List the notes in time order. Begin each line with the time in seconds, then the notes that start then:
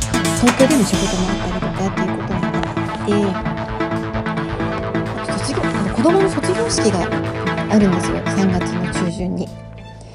0.02 A2, closed hi-hat, ride
0.14 E3 A3 E4, closed hi-hat, mid tom
0.25 G2 E3 A3 E4, open hi-hat, ride
0.37 A2, closed hi-hat
0.48 G3, clap, closed hi-hat, ride
0.59 E3 G3 A3 E4, closed hi-hat
0.70 A3, mid tom, open hi-hat, ride
0.82 D3, open hi-hat
0.93 A2 E3 A3 E4, crash, impact
1.05 A3
1.16 A2
1.28 A2 E3 A3 E4
1.39 A2
1.51 A3
1.62 D3 E3 A3 E4
1.74 A2
1.85 A2
1.97 E3 A3 E4
2.08 A2 E3 A3 E4
2.20 A2
2.31 A2
2.43 E3 A3 E4
2.54 D3 E3 A3 E4
2.66 A2
2.77 A2 E3 A3 E4
2.89 A3
3.00 A2
3.11 A2 E3 A3 E4
3.23 A2
3.34 A3
3.45 D3 E3 A3 E4
3.57 A2
3.68 A2
3.80 E3 A3 E4
3.91 A2 E3 A3 E4
4.03 A2
4.14 A2
4.26 E3 A3 E4
4.37 D3 E3 A3 E4
4.49 A2
4.60 A2 E3 A3 E4
4.72 A3
4.83 A2
4.95 A2 E3 A3 E4
5.06 A2
5.17 A3
5.28 D3 E3 A3 E4
5.40 A2
5.52 A2
5.63 E3 A3 E4
5.74 A2 E3 A3 E4
5.86 A2
5.97 A2
6.09 E3 A3 E4
6.20 D3 E3 A3 E4
6.32 A2
6.43 A2 E3 A3 E4
6.55 A3
6.66 A2
6.78 A2 E3 A3 E4
6.89 A2
7.01 A3
7.12 D3 E3 A3 E4
7.24 A2
7.35 A2
7.46 E3 A3 E4
7.57 E3 A3 E4
7.69 A2
7.80 D3
7.92 G2 E3 A3 E4
8.03 A2 E3 A3 E4
8.15 A2
8.26 A2 E3 A3 E4
8.38 A3
8.49 A2
8.61 A2 E3 A3 E4
8.72 A2
8.84 A3
8.95 D3 E3 A3 E4
9.07 A2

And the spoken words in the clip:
東京での仕事もあったりとかっていうこともあってあと卒業あの子供の卒業式が あるんですよ3月の中旬に。